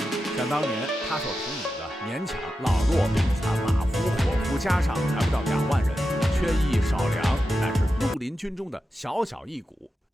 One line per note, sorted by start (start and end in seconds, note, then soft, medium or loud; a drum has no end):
0.00 2.62 C#3 medium
0.00 0.61 E3 medium
0.00 2.63 A3 medium
0.00 0.61 E4 medium
0.00 0.61 G#4 medium
0.00 snare loud
0.00 riser medium
0.00 shaker medium
0.12 0.29 A1 loud
0.12 0.38 G#4 medium
0.12 snare loud
0.12 closed hi-hat medium
0.12 shaker medium
0.25 0.45 A3 medium
0.25 0.45 E4 medium
0.25 0.45 G#4 medium
0.25 0.45 C#5 medium
0.25 snare loud
0.25 shaker soft
0.38 0.54 E1 loud
0.38 0.49 A4 medium
0.38 open hi-hat medium
0.38 shaker medium
0.50 shaker medium
0.63 2.64 F#3 medium
0.63 0.83 A3 medium
0.63 0.83 C#4 medium
0.63 0.83 F#4 medium
0.63 0.75 C#5 loud
0.63 0.84 C#5 medium
0.89 1.67 D5 loud
1.01 1.48 C#3 medium
1.01 1.48 A3 medium
1.01 1.49 F#4 medium
1.01 1.49 A4 medium
1.65 1.89 C#5 medium
1.90 2.10 A3 medium
1.90 2.10 C#4 medium
1.90 2.10 F#4 medium
1.90 2.11 C#5 medium
2.28 2.49 A3 loud
2.28 2.49 C#4 medium
2.28 2.49 F#4 medium
2.28 2.49 G#4 loud
2.66 2.93 A1 loud
2.66 4.68 C#3 medium
2.66 4.68 E3 medium
2.66 4.68 G#3 medium
2.66 2.80 A3 medium
2.66 8.14 A3 medium
2.66 2.80 C#4 medium
2.66 2.80 E4 medium
2.66 4.68 E4 loud
2.66 2.80 G#4 medium
2.66 2.80 C#5 loud
2.66 kick loud
2.66 closed hi-hat medium
2.66 crash loud
2.66 impact medium
2.66 shaker medium
2.79 shaker medium
2.91 3.19 A2 loud
2.91 3.19 A3 medium
2.91 3.19 C#4 medium
2.91 3.19 E4 medium
2.91 3.19 G#4 medium
2.91 3.01 B4 medium
2.91 3.19 C#5 medium
2.91 open hi-hat medium
2.91 shaker medium
3.05 shaker medium
3.17 3.34 A1 loud
3.17 kick loud
3.17 snare medium
3.17 clap loud
3.17 closed hi-hat medium
3.17 shaker medium
3.30 shaker medium
3.42 3.59 A2 loud
3.42 3.70 A3 medium
3.42 3.70 C#4 medium
3.42 3.70 E4 medium
3.42 3.70 G#4 medium
3.42 3.62 A4 medium
3.42 3.70 C#5 medium
3.42 open hi-hat medium
3.42 shaker medium
3.55 shaker medium
3.68 3.85 A1 loud
3.68 kick loud
3.68 closed hi-hat medium
3.68 shaker medium
3.81 shaker medium
3.93 4.02 A2 loud
3.93 4.14 A3 medium
3.93 4.14 C#4 medium
3.93 4.14 E4 medium
3.93 4.14 G#4 medium
3.93 4.13 B4 medium
3.93 4.14 C#5 medium
3.93 open hi-hat medium
3.93 shaker medium
4.06 4.15 A2 loud
4.06 shaker medium
4.19 4.36 A1 loud
4.19 4.55 B4 loud
4.19 kick loud
4.19 snare medium
4.19 clap loud
4.19 closed hi-hat medium
4.19 shaker medium
4.31 4.52 A3 medium
4.31 4.52 C#4 medium
4.31 4.52 E4 medium
4.31 4.52 G#4 medium
4.31 4.52 C#5 medium
4.31 shaker soft
4.44 4.61 C#2 medium
4.44 open hi-hat medium
4.44 shaker medium
4.57 shaker medium
4.70 4.86 D2 loud
4.70 6.71 D3 medium
4.70 6.71 F#3 medium
4.70 4.83 A3 medium
4.70 4.83 C#4 medium
4.70 6.71 C#4 medium
4.70 4.83 D4 medium
4.70 6.71 F#4 loud
4.70 4.83 F#4 medium
4.70 4.83 C#5 loud
4.70 kick loud
4.70 closed hi-hat medium
4.70 shaker medium
4.83 shaker medium
4.95 5.12 D3 loud
4.95 5.22 A3 medium
4.95 5.22 C#4 medium
4.95 5.22 D4 medium
4.95 5.22 F#4 medium
4.95 5.05 B4 medium
4.95 5.22 C#5 medium
4.95 open hi-hat medium
4.95 shaker medium
5.08 shaker medium
5.20 5.37 D2 loud
5.20 kick loud
5.20 snare medium
5.20 clap loud
5.20 closed hi-hat medium
5.20 shaker medium
5.33 shaker medium
5.46 5.63 D3 loud
5.46 5.73 A3 medium
5.46 5.73 C#4 medium
5.46 5.73 D4 medium
5.46 5.73 F#4 medium
5.46 5.65 A4 medium
5.46 5.73 C#5 medium
5.46 open hi-hat medium
5.46 shaker medium
5.59 shaker medium
5.72 5.88 D2 loud
5.72 kick loud
5.72 closed hi-hat medium
5.72 shaker medium
5.84 shaker medium
5.97 6.05 D3 loud
5.97 6.17 A3 medium
5.97 6.17 C#4 medium
5.97 6.17 D4 medium
5.97 6.17 F#4 medium
5.97 6.33 C#5 loud
5.97 6.17 C#5 medium
5.97 open hi-hat medium
5.97 shaker medium
6.10 6.18 D3 loud
6.10 shaker medium
6.22 6.39 D2 loud
6.22 kick loud
6.22 snare medium
6.22 clap loud
6.22 closed hi-hat medium
6.22 shaker medium
6.35 6.55 A3 medium
6.35 6.55 C#4 medium
6.35 6.55 D4 medium
6.35 6.56 F#4 medium
6.35 6.56 C#5 medium
6.35 shaker soft
6.48 6.64 G#1 medium
6.48 open hi-hat medium
6.48 shaker medium
6.61 shaker medium
6.73 6.90 A1 loud
6.73 8.14 C#3 medium
6.73 8.14 E3 medium
6.73 8.14 G#3 medium
6.73 6.87 A3 medium
6.73 6.87 C#4 medium
6.73 6.87 E4 medium
6.73 8.14 E4 medium
6.73 6.87 G#4 medium
6.73 6.87 C#5 loud
6.73 kick loud
6.73 closed hi-hat medium
6.73 shaker medium
6.86 shaker medium
6.99 7.15 A2 loud
6.99 7.26 A3 medium
6.99 7.26 C#4 medium
6.99 7.26 E4 medium
6.99 7.26 G#4 medium
6.99 7.08 B4 medium
6.99 7.26 C#5 medium
6.99 open hi-hat medium
6.99 shaker medium
7.12 shaker medium
7.24 7.40 A1 loud
7.24 kick loud
7.24 snare medium
7.24 clap loud
7.24 closed hi-hat medium
7.24 shaker medium
7.37 shaker medium
7.49 7.66 A2 loud
7.49 7.76 A3 medium
7.49 7.76 C#4 medium
7.49 7.77 E4 medium
7.49 7.77 G#4 medium
7.49 7.69 A4 medium
7.49 7.77 C#5 medium
7.49 open hi-hat medium
7.49 shaker medium
7.62 shaker medium
7.75 7.92 A1 loud
7.75 kick loud
7.75 closed hi-hat medium
7.75 shaker medium
7.88 shaker medium
8.00 8.09 A2 loud
8.00 8.14 A3 medium
8.00 8.14 C#4 medium
8.00 8.14 E4 medium
8.00 8.14 G#4 medium
8.00 8.14 B4 medium
8.00 8.14 E5 medium
8.00 open hi-hat medium
8.00 shaker medium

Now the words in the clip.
想当年，他所统领的勉强老弱病残、马夫伙夫加上还不到两万人，缺衣少粮，乃是绿林军中的小小一股，